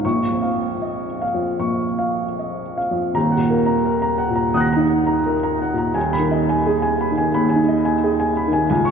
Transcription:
0.05 1.58 A#1 soft
0.05 0.67 C#6 medium
0.31 0.72 F2 soft
0.42 1.06 F5 soft
0.82 1.22 D#5 soft
1.22 1.85 F5 soft
1.34 1.77 F2 soft
1.59 3.10 A#1 soft
1.59 2.23 C#6 soft
1.99 2.61 F5 soft
2.39 2.78 D#5 soft
2.78 3.15 F5 soft
2.91 3.15 F2 soft
3.14 4.50 D#1 soft
3.14 4.50 D#2 medium
3.14 3.43 A#5 medium
3.32 3.60 F#5 soft
3.38 3.75 A#2 soft
3.50 3.78 A#4 soft
3.66 3.95 A#5 soft
3.85 4.13 A#4 soft
4.02 4.30 A#5 medium
4.18 4.47 F#5 soft
4.30 4.68 A#2 soft
4.36 4.64 A#5 soft
4.54 5.91 D#2 medium
4.54 4.83 F#5 medium
4.54 5.91 D#6 soft
4.54 5.92 F#6 soft
4.60 5.94 A#6 soft
4.73 5.15 D#4 soft
4.73 5.01 A#5 medium
4.89 5.18 F#5 soft
5.07 5.35 A#5 medium
5.26 5.54 A#4 medium
5.43 5.71 A#5 medium
5.62 5.89 F#5 soft
5.74 5.96 A#2 soft
5.78 5.95 A#5 soft
5.93 7.29 D#1 medium
5.93 7.30 D#2 medium
5.93 6.23 G#5 soft
6.13 6.41 B5 medium
6.19 6.56 D#3 soft
6.31 6.59 D#5 soft
6.49 6.76 G#5 medium
6.67 6.93 G#4 medium
6.82 7.10 G#5 medium
7.01 7.27 B5 soft
7.12 7.48 D#3 soft
7.17 7.44 G#5 medium
7.34 8.66 D#2 medium
7.34 7.61 B5 medium
7.49 7.77 G#5 soft
7.56 7.92 D#4 soft
7.68 7.95 D#5 medium
7.85 8.12 G#5 medium
8.04 8.30 G#4 medium
8.20 8.46 G#5 medium
8.37 8.63 B5 soft
8.48 8.70 D#3 soft
8.53 8.68 G#5 medium
8.70 8.91 C#2 medium
8.70 8.91 G#5 medium
8.85 8.91 C#6 medium

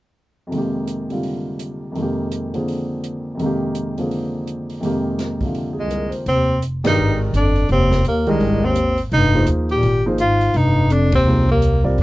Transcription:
0.47 1.90 F2 soft
0.47 1.08 C3 soft
0.52 1.94 D#3 soft
0.52 1.96 G#3 soft
0.52 open hi-hat soft
0.56 1.98 A#3 soft
0.56 1.99 G4 soft
0.87 closed hi-hat soft
1.10 1.92 C3 soft
1.10 1.96 D3 soft
1.10 1.97 G3 soft
1.10 1.97 F4 soft
1.10 open hi-hat soft
1.23 open hi-hat soft
1.59 closed hi-hat soft
1.92 3.33 F2 soft
1.92 3.36 C3 soft
1.92 open hi-hat soft
1.96 3.38 D#3 soft
1.96 3.40 G#3 soft
2.00 2.53 A#3 soft
2.00 3.43 G4 soft
2.32 closed hi-hat soft
2.54 3.39 D3 soft
2.54 3.40 F3 soft
2.54 3.40 A#3 soft
2.54 3.40 C4 soft
2.54 3.41 G#4 soft
2.54 open hi-hat soft
2.68 open hi-hat soft
3.04 closed hi-hat soft
3.35 4.79 F2 soft
3.35 4.80 C3 soft
3.39 4.80 D#3 soft
3.39 4.81 G#3 soft
3.39 open hi-hat soft
3.44 3.98 A#3 soft
3.44 4.83 G4 medium
3.75 closed hi-hat soft
3.98 4.82 D3 soft
3.98 4.82 F3 soft
3.98 4.83 A#3 soft
3.98 4.83 C4 soft
3.98 4.84 G#4 soft
3.98 open hi-hat soft
4.11 open hi-hat soft
4.47 closed hi-hat soft
4.70 open hi-hat soft
4.80 6.25 F2 soft
4.80 5.41 C3 soft
4.80 6.25 D#3 soft
4.80 6.26 G#3 soft
4.80 6.27 A#3 soft
4.80 open hi-hat soft
4.85 6.27 G4 medium
5.19 snare soft
5.19 closed hi-hat soft
5.41 6.26 C3 soft
5.41 6.26 D3 soft
5.41 6.27 F3 soft
5.41 kick soft
5.41 open hi-hat soft
5.45 6.27 F4 soft
5.55 open hi-hat soft
5.73 5.98 G#4 soft
5.78 6.11 C2 medium
5.78 6.12 G#3 medium
5.90 6.18 A#4 soft
5.90 closed hi-hat soft
6.09 6.33 C5 soft
6.09 open hi-hat soft
6.26 6.94 F1 medium
6.26 6.59 D#2 medium
6.26 6.60 C4 medium
6.26 open hi-hat soft
6.62 closed hi-hat soft
6.84 7.18 G2 medium
6.84 7.31 D#3 medium
6.84 7.19 D#4 medium
6.84 7.31 G4 medium
6.84 7.31 G#4 medium
6.84 7.31 A#4 medium
6.84 7.31 D5 medium
6.84 snare medium
6.84 ride medium
6.97 7.30 G#1 medium
7.33 7.67 G1 medium
7.33 7.67 F2 medium
7.33 7.68 D4 medium
7.33 closed hi-hat soft
7.56 open hi-hat soft
7.69 8.02 F1 medium
7.69 8.03 D#2 medium
7.69 8.04 C4 medium
7.69 open hi-hat soft
7.91 snare soft
8.04 8.38 D#2 medium
8.04 8.28 D#2 medium
8.04 8.31 A#3 medium
8.04 closed hi-hat soft
8.27 8.65 C2 medium
8.27 8.74 D#3 medium
8.27 8.74 G#3 medium
8.27 8.66 G#3 medium
8.27 8.74 D4 medium
8.27 8.74 G4 medium
8.27 8.74 A#4 medium
8.27 open hi-hat soft
8.40 9.08 G#1 medium
8.40 open hi-hat soft
8.63 8.99 D#2 medium
8.63 9.00 C4 medium
8.76 closed hi-hat soft
8.98 open hi-hat soft
9.12 9.45 F1 medium
9.12 9.45 G2 medium
9.12 9.46 D#4 loud
9.12 open hi-hat soft
9.34 9.81 F3 medium
9.34 9.81 A#3 medium
9.34 9.81 D#4 medium
9.34 9.81 G#4 medium
9.34 9.81 C5 medium
9.46 9.81 D#2 medium
9.46 closed hi-hat medium
9.69 10.04 A#2 medium
9.69 10.04 G4 medium
9.69 open hi-hat soft
9.83 10.51 G#1 medium
9.83 open hi-hat soft
10.06 10.18 F3 medium
10.06 10.18 A#3 medium
10.06 10.18 D#4 medium
10.06 10.18 G#4 medium
10.06 10.18 C5 medium
10.18 10.56 G#2 medium
10.18 10.58 F4 medium
10.18 closed hi-hat soft
10.41 open hi-hat soft
10.54 11.23 F1 medium
10.54 10.92 G2 medium
10.54 10.94 D#4 medium
10.54 open hi-hat soft
10.90 11.13 F2 medium
10.90 11.14 D4 medium
10.90 closed hi-hat soft
11.12 11.47 D#2 medium
11.12 11.48 C4 medium
11.12 kick medium
11.12 ride medium
11.25 11.94 C2 medium
11.25 11.47 F3 soft
11.25 11.47 A#3 soft
11.25 11.47 D#4 soft
11.25 11.47 G#4 soft
11.25 11.47 C5 medium
11.50 11.83 D#2 medium
11.50 11.84 A#3 medium
11.62 closed hi-hat soft
11.84 11.96 G3 medium
11.84 11.97 C4 medium
11.84 11.97 F4 medium
11.84 11.97 A#4 soft
11.84 11.97 D5 medium
11.84 kick soft
11.98 12.02 F2 medium
11.98 open hi-hat soft

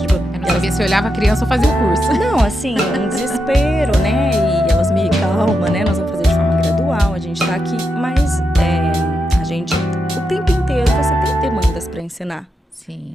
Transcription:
0.00 0.11 E1 medium
0.00 0.48 E3 medium
0.00 0.48 B3 medium
0.00 0.49 D4 medium
0.00 0.50 G4 medium
0.00 0.20 B4 medium
0.00 0.21 D5 medium
0.00 0.50 F#5 medium
0.08 0.45 B1 medium
0.08 kick medium
0.08 closed hi-hat soft
0.43 0.52 G5 medium
0.48 1.22 B1 medium
0.48 1.34 E3 medium
0.48 1.34 B3 medium
0.48 1.35 D4 soft
0.48 1.35 G4 medium
0.48 1.60 F#5 medium
0.48 1.35 F#5 medium
0.48 cross-stick loud
0.48 closed hi-hat medium
0.87 closed hi-hat medium
1.25 1.60 C2 medium
1.25 kick medium
1.25 closed hi-hat soft
1.58 1.67 G#5 medium
1.63 3.52 D2 medium
1.63 2.49 D3 medium
1.63 2.49 A3 medium
1.63 2.50 B3 medium
1.63 2.50 C4 medium
1.63 2.50 F#4 medium
1.63 2.51 E5 medium
1.63 2.42 A5 loud
1.63 kick medium
1.63 closed hi-hat medium
2.02 closed hi-hat soft
2.38 kick medium
2.38 closed hi-hat soft
2.78 3.64 D3 medium
2.78 3.65 A3 medium
2.78 3.65 B3 medium
2.78 3.65 C4 medium
2.78 3.66 F#4 medium
2.78 2.87 C5 medium
2.78 3.90 F#5 medium
2.78 cross-stick medium
2.78 closed hi-hat medium
2.88 3.69 D5 medium
3.17 closed hi-hat medium
3.55 3.90 C2 medium
3.55 kick medium
3.55 closed hi-hat soft
3.89 3.97 D#5 medium
3.93 4.67 D2 medium
3.93 4.80 D3 medium
3.93 4.80 A3 medium
3.93 4.80 B3 medium
3.93 4.80 C4 medium
3.93 4.81 F#4 medium
3.93 5.13 E5 loud
3.93 4.81 E5 medium
3.93 kick medium
3.93 closed hi-hat medium
4.32 closed hi-hat soft
4.69 5.06 F#2 medium
4.69 kick medium
4.69 closed hi-hat soft
5.09 5.88 F#2 medium
5.09 5.95 D3 medium
5.09 5.95 A3 medium
5.09 5.96 B3 medium
5.09 5.96 C4 medium
5.09 5.96 F#4 medium
5.09 5.17 A4 medium
5.09 6.28 D5 medium
5.09 snare soft
5.18 6.00 B4 medium
5.48 high tom medium
5.67 mid tom medium
5.86 6.22 D2 medium
5.86 mid tom medium
6.24 8.13 E2 medium
6.24 7.11 E3 medium
6.24 7.11 B3 medium
6.24 7.11 F#4 medium
6.24 7.12 G4 medium
6.24 7.12 D5 medium
6.24 7.03 E5 medium
6.24 kick medium
6.24 closed hi-hat medium
6.63 closed hi-hat soft
7.00 kick medium
7.00 closed hi-hat soft
7.39 8.26 E3 medium
7.39 8.26 B3 medium
7.39 8.27 F#4 medium
7.39 8.27 G4 soft
7.39 8.28 B4 medium
7.39 8.59 F#5 medium
7.39 cross-stick medium
7.39 closed hi-hat medium
7.79 closed hi-hat medium
8.17 8.52 D2 medium
8.17 kick medium
8.17 closed hi-hat soft
8.55 9.33 E2 medium
8.55 9.41 E3 medium
8.55 9.42 B3 medium
8.55 9.42 E4 medium
8.55 9.43 G4 medium
8.55 9.43 B4 medium
8.55 9.43 G5 medium
8.55 kick medium
8.55 closed hi-hat medium
8.94 closed hi-hat soft
9.31 9.68 G2 medium
9.31 kick medium
9.31 closed hi-hat soft
9.70 10.45 G2 medium
9.70 10.56 E3 medium
9.70 10.57 B3 medium
9.70 10.57 F#4 medium
9.70 10.58 G4 medium
9.70 9.79 C5 medium
9.70 cross-stick loud
9.70 closed hi-hat medium
9.74 10.91 F#5 medium
9.80 10.61 D5 medium
10.10 closed hi-hat medium
10.47 10.83 C2 medium
10.47 kick medium
10.47 closed hi-hat soft
10.85 12.00 D2 medium
10.85 11.72 D3 medium
10.85 11.72 A3 medium
10.85 11.73 C4 medium
10.85 11.73 F#4 medium
10.85 11.73 B4 medium
10.85 11.74 E5 medium
10.85 kick loud
10.85 closed hi-hat medium
10.90 11.65 A5 loud
11.26 closed hi-hat soft
11.62 kick medium
11.62 closed hi-hat soft

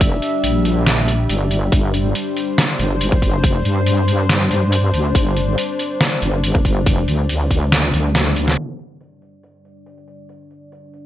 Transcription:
0.00 0.21 F#1 loud
0.00 8.54 G3 medium
0.00 8.54 D4 medium
0.00 1.70 E5 medium
0.00 kick loud
0.00 closed hi-hat medium
0.22 closed hi-hat medium
0.44 1.28 A#1 loud
0.44 closed hi-hat medium
0.65 closed hi-hat soft
0.86 snare loud
0.86 closed hi-hat medium
1.08 closed hi-hat medium
1.29 1.71 G1 loud
1.29 closed hi-hat medium
1.51 closed hi-hat medium
1.72 2.13 G1 loud
1.72 8.56 C5 medium
1.72 kick loud
1.72 closed hi-hat medium
1.94 closed hi-hat soft
2.15 closed hi-hat medium
2.37 closed hi-hat medium
2.58 snare loud
2.58 closed hi-hat medium
2.79 3.38 G1 loud
2.79 closed hi-hat medium
3.01 closed hi-hat medium
3.12 kick loud
3.22 kick medium
3.22 closed hi-hat medium
3.38 3.63 F#1 loud
3.44 kick loud
3.44 closed hi-hat medium
3.65 4.49 G2 medium
3.65 closed hi-hat soft
3.87 closed hi-hat medium
4.08 closed hi-hat medium
4.29 snare loud
4.29 closed hi-hat medium
4.51 4.92 G2 loud
4.51 closed hi-hat medium
4.72 closed hi-hat medium
4.94 5.14 D2 loud
4.94 closed hi-hat medium
5.15 5.56 G1 loud
5.15 kick loud
5.15 closed hi-hat medium
5.37 closed hi-hat medium
5.58 closed hi-hat medium
5.79 closed hi-hat medium
6.01 snare loud
6.01 closed hi-hat medium
6.22 6.81 G1 loud
6.22 closed hi-hat medium
6.44 closed hi-hat medium
6.55 kick loud
6.65 kick medium
6.65 closed hi-hat medium
6.81 7.06 F#1 loud
6.86 kick loud
6.86 closed hi-hat medium
7.08 7.92 D2 loud
7.08 closed hi-hat medium
7.29 closed hi-hat medium
7.51 kick medium
7.51 closed hi-hat medium
7.72 snare loud
7.72 closed hi-hat medium
7.94 8.56 D2 loud
7.94 closed hi-hat medium
8.15 snare loud
8.15 closed hi-hat medium
8.36 closed hi-hat medium
8.48 snare medium
8.58 11.06 G3 medium
8.58 11.06 D4 medium
8.58 11.06 D5 medium
8.58 closed hi-hat medium
8.79 closed hi-hat soft
9.01 closed hi-hat medium
9.22 closed hi-hat medium
9.43 closed hi-hat medium
9.65 closed hi-hat medium
9.86 closed hi-hat medium
9.98 closed hi-hat soft
10.08 closed hi-hat medium
10.29 closed hi-hat medium
10.51 closed hi-hat soft
10.72 closed hi-hat medium
10.94 closed hi-hat medium

